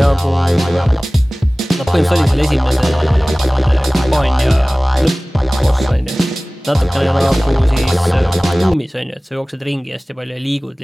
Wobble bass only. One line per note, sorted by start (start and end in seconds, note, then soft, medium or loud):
0.00 0.56 F2 loud
0.58 0.85 F2 medium
0.86 1.00 A1 loud
1.87 2.25 F2 loud
2.27 2.81 C2 loud
2.83 3.37 D#2 medium
3.39 3.93 C2 loud
3.95 4.21 C2 medium
4.23 5.05 C2 loud
5.35 5.89 C2 loud
6.75 7.29 F2 loud
7.31 7.85 A1 loud
7.87 8.41 F2 loud
8.43 8.69 F2 loud